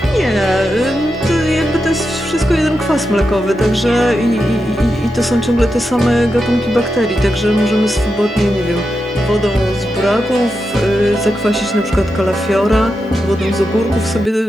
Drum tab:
RD |xxxxxxxxxxxx|xxxxxxxxxxxx|xxxxxxxxxxxx|
SD |---o-----o--|---o-----o--|---o-o---o--|
BD |o-----o-o---|o-o---o-o---|o-----o-o---|